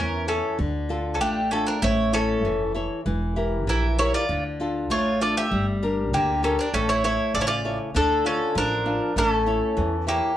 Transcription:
Already playing: upright bass E2, nylon-string guitar E3 E4 C#5, mandolin C#4, bouzouki A#4
0.27 mandolin C#4, nylon-string guitar E4 A4 C#5, bouzouki A4
0.59 upright bass D2, nylon-string guitar D3
0.89 nylon-string guitar D4 F4 A4
1.14 mandolin C#4, bouzouki A4
1.20 upright bass A1, nylon-string guitar A3, mandolin D4, bouzouki G4
1.51 mandolin C#4, nylon-string guitar D4 F4 A4, bouzouki A4
1.67 mandolin D4, bouzouki A#4
1.82 upright bass A1, nylon-string guitar A3, mandolin E4, bouzouki C#5
2.13 mandolin C#4, nylon-string guitar E4 A4 C#5, bouzouki A4
2.44 upright bass F1, nylon-string guitar E3
2.74 nylon-string guitar E4 A4 C#5
3.06 upright bass E1, nylon-string guitar E3
3.36 nylon-string guitar E4 G4 A#4
3.67 upright bass A#1, nylon-string guitar E3, mandolin E4, bouzouki A#4
3.99 mandolin E4, nylon-string guitar E4 G4 A#4, bouzouki C#5
4.14 mandolin F4, bouzouki D5
4.29 upright bass D2, nylon-string guitar D3
4.60 nylon-string guitar D4 F4 A4
4.90 upright bass A1, nylon-string guitar A3, mandolin F4, bouzouki C#5
5.21 nylon-string guitar D4 F4 A4, mandolin F4, bouzouki D5
5.37 mandolin G4, bouzouki E5
5.51 upright bass G1, nylon-string guitar G3
5.83 nylon-string guitar D4 G4 A#4
6.13 upright bass D2, nylon-string guitar D3, mandolin A#3, bouzouki G4
6.43 mandolin C#4, nylon-string guitar D4 G4 A#4, bouzouki A4
6.59 mandolin D4, bouzouki A#4
6.73 upright bass A1, nylon-string guitar A3, mandolin C#4, bouzouki A4
6.89 mandolin E4, bouzouki C#5
7.04 nylon-string guitar E4 A4 C#5, mandolin E4, bouzouki C#5
7.34 upright bass A1, nylon-string guitar C#3, mandolin A4, bouzouki D5
7.41 mandolin E4, bouzouki C#5
7.47 mandolin F4, bouzouki D5
7.65 nylon-string guitar E4 A4 C#5
7.95 upright bass D2, nylon-string guitar D3, mandolin D4, bouzouki A4
8.25 mandolin C#4, nylon-string guitar F4, bouzouki A4
8.55 upright bass A1, nylon-string guitar F3, mandolin D4, bouzouki A#4
8.86 nylon-string guitar D4 F4
9.16 upright bass A1, nylon-string guitar A3, mandolin C#4, bouzouki A4
9.46 nylon-string guitar E4 A4 C#5
9.77 upright bass E2, nylon-string guitar E3
10.07 mandolin A#3, nylon-string guitar E4 A4 C#5, bouzouki G4

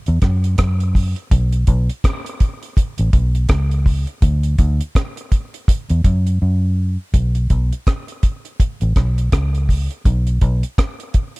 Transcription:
0.06 fingered electric bass E2, closed hi-hat
0.22 fingered electric bass F#2, kick, cross-stick, closed hi-hat
0.44 closed hi-hat
0.58 fingered electric bass F#2, kick, cross-stick, closed hi-hat
0.80 closed hi-hat
0.95 kick, open hi-hat
1.16 closed hi-hat
1.31 fingered electric bass B1, kick, closed hi-hat
1.52 closed hi-hat
1.67 fingered electric bass B1, kick, closed hi-hat
1.90 closed hi-hat
2.04 kick, cross-stick, closed hi-hat
2.26 closed hi-hat
2.40 kick, closed hi-hat
2.63 closed hi-hat
2.77 kick, closed hi-hat
2.98 fingered electric bass A1, closed hi-hat
3.13 fingered electric bass B1, kick, closed hi-hat
3.35 closed hi-hat
3.49 fingered electric bass C#2, kick, cross-stick, closed hi-hat
3.71 closed hi-hat
3.86 kick, open hi-hat
4.07 closed hi-hat
4.22 fingered electric bass D2, kick, closed hi-hat
4.43 closed hi-hat
4.58 fingered electric bass D2, kick, closed hi-hat
4.81 closed hi-hat
4.95 kick, cross-stick, closed hi-hat
5.17 closed hi-hat
5.32 kick, closed hi-hat
5.54 closed hi-hat
5.68 kick, closed hi-hat
5.90 fingered electric bass E2, closed hi-hat
6.04 fingered electric bass F#2, kick, closed hi-hat
6.27 closed hi-hat
6.42 fingered electric bass F#2
7.14 fingered electric bass B1, kick, closed hi-hat
7.35 closed hi-hat
7.50 fingered electric bass B1, kick, closed hi-hat
7.73 closed hi-hat
7.87 kick, cross-stick, closed hi-hat
8.08 closed hi-hat
8.23 kick, closed hi-hat
8.45 closed hi-hat
8.60 kick, closed hi-hat
8.81 fingered electric bass A1, closed hi-hat
8.96 fingered electric bass B1, kick, cross-stick, closed hi-hat
9.18 closed hi-hat
9.32 fingered electric bass C#2, kick, cross-stick, closed hi-hat
9.55 closed hi-hat
9.69 kick, open hi-hat
9.91 closed hi-hat
10.05 fingered electric bass B1, kick, closed hi-hat
10.27 closed hi-hat
10.41 fingered electric bass B1, kick, closed hi-hat
10.63 closed hi-hat
10.78 kick, cross-stick, closed hi-hat
11.00 closed hi-hat
11.14 kick, closed hi-hat
11.36 closed hi-hat

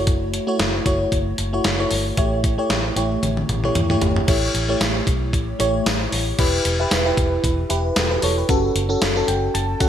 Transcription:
Already playing: fingered electric bass F#1, fm electric piano A3 E4 F#4 C#5
0.07 kick, closed hi-hat
0.34 closed hi-hat
0.47 fm electric piano A3 E4 F#4 C#5
0.59 fingered electric bass F#1, snare, closed hi-hat
0.86 fingered electric bass F#1, fm electric piano A3 E4 F#4 C#5, kick, closed hi-hat
1.12 fingered electric bass F#1, kick, closed hi-hat
1.38 fingered electric bass F#1, closed hi-hat
1.53 fm electric piano A3 E4 F#4 C#5
1.64 fingered electric bass F#1, snare, closed hi-hat
1.79 fm electric piano A3 E4 F#4 C#5
1.91 fingered electric bass G1, open hi-hat
2.17 fingered electric bass A1, fm electric piano A3 E4 G4 C#5, kick, closed hi-hat
2.44 kick, closed hi-hat
2.58 fm electric piano A3 E4 G4 C#5
2.70 fingered electric bass A1, snare, closed hi-hat
2.96 fingered electric bass A1, fm electric piano A3 E4 G4 C#5, closed hi-hat
3.23 fingered electric bass A1, closed hi-hat, high tom
3.37 high tom
3.49 fingered electric bass A1, closed hi-hat, mid tom
3.64 fm electric piano A3 E4 G4 C#5, mid tom
3.75 fingered electric bass E2, closed hi-hat, mid tom
3.90 fm electric piano A3 E4 G4 C#5, mid tom
4.01 fingered electric bass G1, closed hi-hat, floor tom
4.16 floor tom
4.27 fingered electric bass A1, fm electric piano A3 E4 G4 C#5, kick, closed hi-hat, crash
4.54 fingered electric bass A1, closed hi-hat
4.69 fm electric piano A3 E4 G4 C#5
4.81 fingered electric bass A1, snare, closed hi-hat, tambourine
5.07 fingered electric bass B1, kick, closed hi-hat
5.33 fingered electric bass A1, kick, closed hi-hat
5.59 fingered electric bass A1, fm electric piano A3 E4 G4 C#5, closed hi-hat
5.86 fingered electric bass A1, snare, closed hi-hat, tambourine
6.12 fingered electric bass A1, open hi-hat
6.39 fingered electric bass E1, fm electric piano E4 G4 B4, kick, closed hi-hat, crash
6.65 fingered electric bass E1, closed hi-hat
6.80 fm electric piano E4 G4 B4
6.91 fingered electric bass E1, snare, closed hi-hat, tambourine
7.06 fm electric piano E4 G4 B4
7.17 fingered electric bass E1, kick, closed hi-hat
7.44 fingered electric bass E1, kick, closed hi-hat
7.70 fingered electric bass E1, fm electric piano E4 G4 B4, closed hi-hat
7.96 fingered electric bass E1, fm electric piano F#4 A4, snare, closed hi-hat, tambourine
8.11 fm electric piano G4 B4
8.22 fingered electric bass E1, fm electric piano A4 C#5, open hi-hat
8.38 fm electric piano G4 B4
8.49 fingered electric bass F#1, fm electric piano C#4 F#4 A4, kick, closed hi-hat
8.75 fingered electric bass F#1, closed hi-hat
8.89 fm electric piano C#4 F#4 A4
9.02 fingered electric bass F#1, snare, closed hi-hat, tambourine
9.16 fm electric piano C#4 F#4 A4
9.28 fingered electric bass F#1, fm electric piano G5, closed hi-hat
9.54 fingered electric bass F#1, fm electric piano A5, closed hi-hat
9.80 fingered electric bass F#1, fm electric piano C#4 F#4 A4 F#5, kick, closed hi-hat

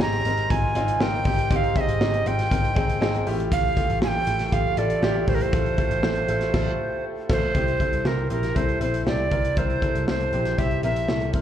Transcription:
Already playing: upright piano G#2 G#4
0.00 picked electric bass G#1, upright piano C4 D#4 G4, recorder A#5, snare
0.12 closed hi-hat
0.25 picked electric bass G#1, upright piano C4 D#4 A#4, closed hi-hat
0.37 closed hi-hat
0.50 picked electric bass G#1, upright piano C4 D#4 F4, recorder G#5, kick, closed hi-hat
0.75 picked electric bass G#1, upright piano C4 D#4 F4, closed hi-hat
0.88 closed hi-hat
1.00 picked electric bass G#1, upright piano C4 D#4 A#4, recorder G5, snare
1.25 picked electric bass G#1, upright piano C4 D#4 G4, kick, open hi-hat
1.38 closed hi-hat
1.51 picked electric bass G#1, upright piano G#2 C4 D#4 G4, recorder G5, kick, closed hi-hat
1.56 recorder F5
1.64 closed hi-hat
1.75 upright piano C4 D#4 G#4, recorder E5, kick, closed hi-hat
1.81 recorder D#5
1.88 picked electric bass G#1, closed hi-hat
2.00 picked electric bass G#1, upright piano C4 D#4 G4, snare
2.14 closed hi-hat
2.26 picked electric bass G#1, upright piano C4 D#4 F4, recorder G5, closed hi-hat
2.39 snare, closed hi-hat
2.50 picked electric bass G#1, upright piano C4 D#4 A#4, kick, closed hi-hat
2.65 closed hi-hat
2.75 picked electric bass G#1, upright piano C4 D#4 G#4, kick, closed hi-hat
2.89 closed hi-hat
3.01 picked electric bass G#1, upright piano C4 D#4 G#4, snare
3.15 closed hi-hat
3.26 picked electric bass A1, upright piano A2 A3 F4 G4, open hi-hat
3.40 closed hi-hat
3.52 recorder F5, kick, closed hi-hat
3.76 upright piano A3 F4 G4, kick, closed hi-hat
3.90 picked electric bass A1, closed hi-hat
4.01 picked electric bass A1, upright piano A3 F4 G4, recorder G#5, snare
4.08 recorder G5
4.26 picked electric bass A1, upright piano A3 F4 A4, closed hi-hat
4.39 snare, closed hi-hat
4.51 picked electric bass A1, upright piano A3 F4 G4, recorder F5, kick, closed hi-hat
4.77 picked electric bass A1, upright piano A3 F4 A4, recorder D5, closed hi-hat
4.90 closed hi-hat
5.02 picked electric bass A1, upright piano A3 F4 G4, snare
5.27 picked electric bass A1, upright piano A2 A3 F4 G4, recorder C5, kick, open hi-hat
5.35 recorder A#4
5.41 recorder C5, closed hi-hat
5.52 picked electric bass A1, upright piano A3 F4 A4, kick, closed hi-hat
5.66 closed hi-hat
5.77 upright piano A3 F4 A4, kick, closed hi-hat
5.91 picked electric bass A1, closed hi-hat
6.02 picked electric bass A1, upright piano A3 F4 A4, snare
6.16 closed hi-hat
6.28 picked electric bass A1, upright piano A3 F4 A4, closed hi-hat
6.41 snare, closed hi-hat
6.53 picked electric bass A1, upright piano A3 F4 A4, kick, snare, crash
7.29 picked electric bass A1, upright piano A3 F4 A4, recorder C5, kick, snare, crash
7.54 picked electric bass C2, upright piano C3 C4 E4 G4, kick, closed hi-hat
7.68 closed hi-hat
7.79 upright piano C4 E4 A4, kick, closed hi-hat
7.92 picked electric bass C2, closed hi-hat
8.05 picked electric bass C2, upright piano C4 E4 G4, recorder A#4, snare
8.30 picked electric bass A#1, upright piano C4 E4 G4, recorder A#4, closed hi-hat
8.43 snare, closed hi-hat
8.55 picked electric bass C2, upright piano C4 E4 A4, recorder C5, kick, closed hi-hat
8.69 closed hi-hat
8.80 picked electric bass A#1, upright piano C4 E4 A4, recorder C5, closed hi-hat
8.94 closed hi-hat
9.06 picked electric bass C2, upright piano C4 E4 G4, recorder D5, snare
9.31 picked electric bass C2, upright piano C4 E4 A#4, kick, closed hi-hat
9.45 closed hi-hat
9.56 picked electric bass C2, upright piano C3 C4 E4 A#4, recorder C5, kick, closed hi-hat
9.70 closed hi-hat
9.82 upright piano C4 E4 A4, kick, closed hi-hat
9.95 picked electric bass C2, closed hi-hat
10.07 picked electric bass C2, upright piano C4 E4 A4, recorder C5, snare
10.20 closed hi-hat
10.33 picked electric bass A#1, upright piano C4 E4 G4, closed hi-hat
10.45 snare, closed hi-hat
10.58 picked electric bass C2, upright piano C4 E4 G4, recorder E5, kick, closed hi-hat
10.71 closed hi-hat
10.83 picked electric bass A#1, upright piano C4 E4 A#4, recorder E5, closed hi-hat
10.96 closed hi-hat
11.09 picked electric bass C2, upright piano C4 E4 A4, snare
11.21 closed hi-hat
11.33 picked electric bass C2, upright piano C4 E4 A#4, kick, closed hi-hat

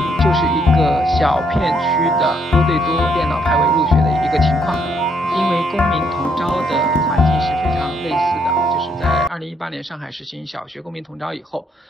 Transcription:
Already playing: tanpura F2 C3 F3, bansuri C6
0.08 tabla te
0.19 bansuri A5, tabla na, tabla ge
0.31 tanpura F3, bansuri A#5
0.43 tabla ge
0.67 bansuri F#5, tabla tin, tabla ge
0.91 tanpura F2
1.13 tabla tin, tabla ge
1.37 tabla na
1.53 tanpura C3
1.60 bansuri A5, tabla tin
1.75 bansuri C6
1.82 bansuri A#5
2.06 tabla tin
2.15 tanpura F3
2.52 bansuri C#6, tabla na, tabla ge
2.76 tanpura F3
2.99 bansuri C6, tabla na, tabla ge
3.23 tabla ge
3.39 tanpura F2
3.46 bansuri A#5, tabla na, tabla ge
3.68 tabla te
3.86 bansuri A5
3.91 bansuri F#5, tabla tin, tabla ge
4.01 tanpura C3
4.38 tabla tin, tabla ge
4.62 tanpura F3, tabla na
4.74 tabla ke
4.86 tabla tin
4.98 bansuri A#5
5.09 bansuri C6
5.23 tanpura F3
5.32 tabla tin
5.79 bansuri C#6, tabla na, tabla ge
5.84 tanpura F2
6.02 tabla te
6.18 bansuri C#6
6.24 bansuri C6, tabla te
6.37 tabla te
6.45 tanpura C3, tabla ke
6.60 tabla te
6.72 bansuri A#5, tabla te
6.84 tabla te
6.96 tabla ke
7.07 tanpura F3, tabla te
7.18 bansuri F#5, tabla tin, tabla ge
7.65 tanpura F3, tabla tin, tabla ge
8.11 bansuri A5, tabla tin
8.31 tanpura F2, bansuri A5
8.45 bansuri A#5
8.57 tabla tin
8.93 tanpura C3
9.04 bansuri C#6, tabla na, tabla ge

